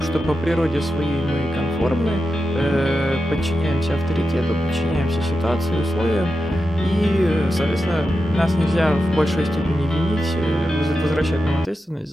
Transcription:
Already playing: E2 E3 D#4
0.00 B3
0.24 E2
0.50 E3
0.76 G#3
1.02 E3
1.28 B3
1.54 G#3
1.80 E2
2.07 E3
2.33 G#3
2.60 E3
2.86 B3
3.12 G#3
3.38 E2
3.64 E3
3.90 G#3
4.16 E3
4.42 B3
4.69 G#3
4.95 E2
5.21 E3
5.47 G#3
5.73 E3
6.00 B3
6.26 G#3
6.51 E2 F#2
6.78 F#3
7.04 A3
7.30 F#3
7.57 C#4
7.83 A3
8.08 E2 F#2
8.35 F#3
8.61 A3
8.86 F#3
9.13 C#4
9.39 A3
9.64 E2
9.90 E3
10.17 B3
10.43 E3
10.69 D#4
10.96 B3
11.21 E2
11.47 E3

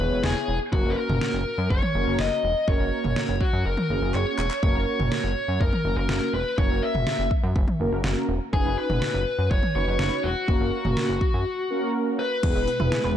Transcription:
Already playing: B4
0.00 E1 B3 E4 G#4 C#5
0.12 E1
0.24 E1 G#4, snare
0.48 E1
0.73 F#1 A#3 C#4 F#4 A#4, kick
0.85 F#1
0.90 B4
0.97 A#4
1.09 F#1, mid tom
1.21 snare
1.34 F#1
1.58 F#2
1.70 F#1 C#5, kick
1.82 mid tom
1.95 F#1 A#3 C#4 F#4 A#4
2.07 F#1
2.19 F#1 D#5, snare
2.43 E1
2.68 F#1 A#3 C#4 F#4 A#4 C#5, kick
2.80 F#1
3.04 F#1, mid tom
3.16 snare
3.29 F#1
3.41 F#4, kick
3.53 F#2
3.65 F#1 A#4
3.77 mid tom
3.90 F#1 A#3 C#4 F#4 G#4
4.02 F#1
4.14 F#1 C#5, clap
4.38 E1, clap
4.51 clap
4.63 F#1 A#3 C#4 F#4 A#4 C#5, kick
4.75 F#1
4.99 F#1, mid tom
5.12 C#5, snare
5.24 F#1
5.48 F#2
5.61 F#1 A#4, kick
5.73 mid tom
5.85 F#1 A#3 C#4 F#4 A#4
5.97 F#1 A#4
6.09 F#1, snare
6.34 E1 B4
6.58 F#1 A#3 C#4 F#4 A#4 C#5, kick
6.70 F#1
6.83 E5
6.94 F#1, mid tom
7.07 snare
7.19 F#1
7.31 kick
7.43 F#2
7.56 F#1, kick
7.68 mid tom
7.80 F#1 A#3 C#4 F#4 A#4
7.92 F#1
8.04 F#1, snare
8.29 E1
8.53 F#1 C#4 D#4 F#4 G#4 B4, kick
8.65 F#1
8.78 B4
8.90 F#1, mid tom
9.02 snare
9.14 F#1
9.39 F#2
9.51 F#1 C#5, kick
9.63 mid tom
9.75 F#1 C#4 D#4 F#4 B4 C#5
9.87 F#1
9.99 F#1, snare
10.24 E1 F#4
10.48 F#1 A#3 C#4 F#4 A#4, kick
10.61 F#1
10.85 F#1, mid tom
10.97 snare
11.09 F#1
11.21 kick
11.34 F#2
11.70 A#3 C#4 F#4 A#4
12.19 B4
12.43 E1 B2 E3 G#3 B3 E4 G#4 B4, kick, closed hi-hat, crash
12.55 E1 G#3
12.68 B3, closed hi-hat
12.80 E1 B3 E4 G#4 B4, mid tom
12.92 G#4, snare, closed hi-hat
13.04 E1 B4

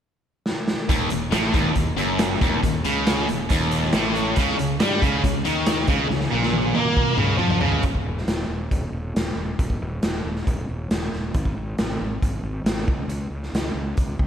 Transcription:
0.46 snare
0.68 snare
0.89 D#1 D#2, kick, closed hi-hat
1.10 D#1 D#2, closed hi-hat
1.31 A1 A2, snare, closed hi-hat
1.53 D#1 D#2, kick, closed hi-hat
1.73 D#1 D#2, kick, closed hi-hat
1.96 F#1 F#2, closed hi-hat
2.19 snare, closed hi-hat
2.41 D#1 D#2, kick, closed hi-hat
2.62 D#1 D#2, kick, closed hi-hat
2.85 C#2 C#3, closed hi-hat
3.07 snare, closed hi-hat
3.28 D#1 D#2, closed hi-hat
3.50 D#1 D#2, kick, closed hi-hat
3.71 closed hi-hat
3.83 snare
3.93 A1 A2, snare, closed hi-hat
4.15 closed hi-hat
4.36 C#2 C#3, kick, closed hi-hat
4.48 snare
4.58 C#2 C#3, closed hi-hat
4.80 G2 G3, snare, closed hi-hat
5.02 C#2 C#3, kick, closed hi-hat
5.23 C#2 C#3, kick, closed hi-hat
5.45 D#2 D#3, closed hi-hat
5.66 snare, closed hi-hat
5.87 C#2 C#3, kick, closed hi-hat
6.09 C#2 C#3, snare
6.20 snare
6.31 A#1 A#2
6.42 snare
6.53 high tom
6.74 A#2 A#3, high tom
6.85 mid tom
6.97 kick
7.08 mid tom
7.17 C#2 C#3, mid tom
7.38 F2 F3, mid tom
7.50 floor tom
7.60 C#2 C#3, floor tom
7.72 floor tom
7.83 D#1, kick, closed hi-hat
7.95 kick
8.05 D#1
8.18 snare
8.27 D#1, snare, closed hi-hat
8.48 D#1
8.71 D#1, kick, closed hi-hat
8.92 D#1
9.16 D#1, snare, closed hi-hat
9.36 D#1
9.59 D#1, kick, closed hi-hat
9.70 kick
9.81 D#1
10.03 D#1, snare, closed hi-hat
10.24 D#1
10.36 snare
10.47 D#1, kick, closed hi-hat
10.69 D#1
10.91 D#1, snare, closed hi-hat
11.13 D#1, snare
11.34 G#1, kick, closed hi-hat
11.45 kick
11.57 G#1
11.78 G#1, snare, closed hi-hat
12.01 G#1
12.22 G#1, kick, closed hi-hat
12.43 G#1
12.64 G#1, snare, closed hi-hat
12.88 C#2, kick
13.08 C#2, closed hi-hat
13.30 C#2
13.43 snare
13.53 C#2, snare, closed hi-hat
13.74 C#2
13.97 C#2, kick, closed hi-hat
14.19 C#2, kick

